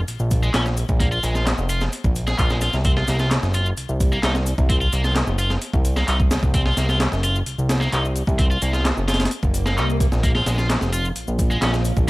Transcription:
0.08 A#1, closed hi-hat, shaker
0.20 A#1, shaker
0.31 kick, closed hi-hat, shaker
0.43 G#3, shaker
0.54 A#1 C#4, snare, clap, closed hi-hat, shaker
0.66 snare, shaker
0.77 closed hi-hat, shaker
0.89 A#1, kick, shaker
1.00 A#3, kick, closed hi-hat, shaker
1.12 F4, shaker
1.23 A#1 G#3, closed hi-hat, shaker
1.35 F4, snare, shaker
1.46 snare, clap, closed hi-hat, shaker
1.58 F1, shaker
1.69 F4, closed hi-hat, shaker
1.81 snare, shaker
1.92 closed hi-hat, shaker
2.04 A#1, kick, shaker
2.15 closed hi-hat, shaker
2.27 G#4, snare, shaker
2.39 A#1 F4, kick, clap, closed hi-hat, shaker
2.50 G#3, snare, shaker
2.61 F4, snare, closed hi-hat, shaker
2.73 C2, snare, shaker
2.85 C4, kick, closed hi-hat, shaker
2.97 F4, snare
3.08 C2 A#3, snare, closed hi-hat, shaker
3.19 F4, snare, shaker
3.31 snare, clap, closed hi-hat, shaker
3.43 F#1, snare, shaker
3.54 F4, closed hi-hat, shaker
3.66 shaker
3.77 C2, closed hi-hat, shaker
3.89 C2, shaker
4.00 kick, closed hi-hat, shaker
4.12 A#3, shaker
4.23 C2 D#4, snare, clap, closed hi-hat, shaker
4.35 snare, shaker
4.46 closed hi-hat, shaker
4.58 C2, kick, shaker
4.70 C4, kick, closed hi-hat, shaker
4.81 F4, shaker
4.93 C2 A#3, closed hi-hat, shaker
5.04 F4, snare, shaker
5.16 snare, clap, closed hi-hat, shaker
5.27 F#1, shaker
5.38 F4, closed hi-hat, shaker
5.50 snare, shaker
5.62 closed hi-hat, shaker
5.73 C2, kick, shaker
5.85 closed hi-hat, shaker
5.97 A#3, snare, shaker
6.08 C2 D#4, clap, closed hi-hat, shaker
6.20 kick, shaker
6.31 snare, closed hi-hat, shaker
6.43 C2, kick, shaker
6.54 C4, kick, closed hi-hat, shaker
6.66 F4, snare
6.77 C2 A#3, snare, closed hi-hat, shaker
6.89 F4, snare, shaker
7.00 snare, clap, closed hi-hat, shaker
7.12 F#1, snare, shaker
7.23 F4, closed hi-hat, shaker
7.36 shaker
7.46 C2, closed hi-hat, shaker
7.58 C2, shaker
7.69 snare, closed hi-hat, shaker
7.81 A#3, snare, shaker
7.93 C2 D#4, clap, closed hi-hat, shaker
8.05 shaker
8.16 closed hi-hat, shaker
8.27 C2, kick, shaker
8.39 C4, kick, closed hi-hat, shaker
8.51 F4, shaker
8.62 C2 A#3, closed hi-hat, shaker
8.73 F4, snare, shaker
8.85 snare, clap, closed hi-hat, shaker
8.97 F#1, shaker
9.08 F4, snare, closed hi-hat, shaker
9.14 snare, closed hi-hat
9.20 snare, closed hi-hat, shaker
9.25 snare, closed hi-hat
9.31 closed hi-hat, swell, shaker
9.43 F#1, kick, shaker
9.54 closed hi-hat, shaker
9.66 A#3, snare, shaker
9.78 C2 D#4, clap, shaker
9.90 shaker
10.00 kick, closed hi-hat, shaker
10.12 A#1, snare, shaker
10.24 A#3 A#4 C#5 F5, kick, closed hi-hat, shaker
10.35 F4, snare
10.46 A#1 G#3, snare, closed hi-hat, shaker
10.58 F4, snare, shaker
10.70 snare, clap, closed hi-hat, shaker
10.81 F1, snare, shaker
10.93 F4, closed hi-hat, shaker
11.05 shaker
11.16 A#1, closed hi-hat, shaker
11.28 A#1, shaker
11.39 kick, closed hi-hat, shaker
11.51 G#3, shaker
11.62 A#1 C#4, snare, clap, closed hi-hat, shaker
11.74 snare, shaker
11.85 closed hi-hat, shaker
11.97 A#1, kick, shaker

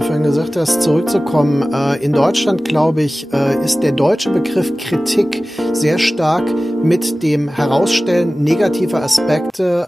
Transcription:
0.01 A#3 D4 F4 A4 A#4
0.68 A#3 D4 F4 A4 C5
1.07 A#3 C4 D#4 G4 A#4
2.13 A#3 C4 D#4 G4 A#4
3.33 A#3 C4 D#4 G4 A#4
3.46 A#3 C4 D#4 G4 C5
4.25 A#3 C4 D#4 G4 A#4
4.93 A#3 C4 D#4 G4 A4
5.58 A#3 D4 F4 A4 A#4
6.38 A#3 D4 F4 A4 A#4
7.58 A#3 D4 F4 A4 A#4
7.71 A#3 D4 F4 A4 A#4
8.50 A#3 D4 F4 A4 A#4
9.04 A5
9.17 A#3 D4 F4 A4 C5
9.30 G5

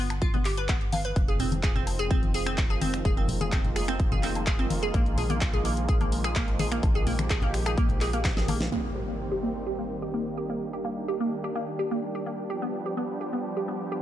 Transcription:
Already playing: G1
0.10 finger snap, closed hi-hat, high woodblock
0.22 F4, kick, closed hi-hat
0.34 B3, closed hi-hat, high conga, low conga
0.45 G4, clap, open hi-hat
0.57 B4, closed hi-hat, high woodblock
0.69 B3, kick, clap, closed hi-hat
0.81 closed hi-hat
0.93 F5, open hi-hat, high conga, high woodblock
1.05 B4, closed hi-hat
1.16 F1 D#3 F3 G#3 C4 F4, kick, closed hi-hat
1.28 G#4, closed hi-hat
1.39 C4, open hi-hat, low conga
1.52 closed hi-hat, high conga, high woodblock
1.63 G#4, kick, clap, closed hi-hat
1.76 C4, closed hi-hat, low conga
1.87 open hi-hat, high woodblock
1.99 G#4, closed hi-hat
2.11 C4, kick, closed hi-hat
2.23 closed hi-hat, high conga
2.34 G#4, open hi-hat, high woodblock
2.46 C4, finger snap, closed hi-hat
2.58 kick, clap, closed hi-hat
2.70 G#4, closed hi-hat, high woodblock
2.81 C4, open hi-hat, high conga
2.94 finger snap, closed hi-hat
3.05 F1 A#3 G#4, kick, closed hi-hat
3.17 C4, closed hi-hat, high woodblock
3.28 open hi-hat, low conga
3.41 G#4, closed hi-hat, high conga
3.52 C4, kick, clap, closed hi-hat, high woodblock
3.65 closed hi-hat, low conga
3.76 G#4, finger snap, open hi-hat
3.88 C4, finger snap, closed hi-hat
4.00 kick, closed hi-hat, high woodblock
4.12 G#4, closed hi-hat, high conga, low conga
4.23 C4, clap, open hi-hat
4.35 closed hi-hat, high woodblock
4.47 G#4, kick, clap, closed hi-hat
4.59 C4, closed hi-hat
4.70 open hi-hat, high conga
4.83 G#4, closed hi-hat, high woodblock
4.94 A#1 F3 A#3, kick, closed hi-hat
5.06 closed hi-hat
5.18 G#4, open hi-hat, low conga, high woodblock
5.30 A#3, closed hi-hat, high conga
5.41 kick, clap, closed hi-hat
5.54 G#4, closed hi-hat, low conga
5.65 A#3, open hi-hat, high woodblock
5.77 closed hi-hat
5.89 G#4, kick, closed hi-hat
6.01 A#3, closed hi-hat, high conga, high woodblock
6.12 open hi-hat
6.24 G#4, finger snap, closed hi-hat
6.35 A#3, kick, clap, closed hi-hat
6.48 closed hi-hat, high woodblock
6.59 G#4, open hi-hat, high conga
6.72 A#3, finger snap, closed hi-hat
6.83 A#1 G4, kick, closed hi-hat, high woodblock
6.95 G#4, closed hi-hat
7.07 A#3, open hi-hat, low conga
7.19 finger snap, closed hi-hat, high conga
7.30 G#4, kick, clap, closed hi-hat, high woodblock
7.42 A#3, closed hi-hat, low conga
7.54 finger snap, open hi-hat
7.66 G#4, finger snap, closed hi-hat, high woodblock
7.78 A#3, kick, closed hi-hat
7.89 closed hi-hat, high conga, low conga
8.01 G#4, clap, open hi-hat
8.13 A#3, closed hi-hat, high woodblock
8.24 kick, snare, clap, closed hi-hat
8.37 G#4, snare, closed hi-hat
8.48 A#3, open hi-hat, high conga, high woodblock
8.61 snare, closed hi-hat
8.72 D#3 G3 A#3 C4 G4, impact
8.96 G4
9.08 A#3
9.32 G4
9.43 A#3
9.67 G4
9.79 A#3
9.90 open hi-hat
10.02 G4
10.14 A#3
10.37 G4, open hi-hat
10.50 A#3
10.61 D4
10.73 G4, open hi-hat
10.85 A#3, open hi-hat
11.08 G4
11.21 A#3
11.32 open hi-hat
11.44 G4
11.56 A#3
11.79 G4, open hi-hat
11.91 A#3
12.15 G4
12.26 A#3, open hi-hat
12.50 F3 B3 G4
12.62 B3
12.74 open hi-hat
12.86 G4
12.97 B3
13.21 G4, open hi-hat
13.33 B3
13.57 G4
13.68 B3, open hi-hat
13.92 G4

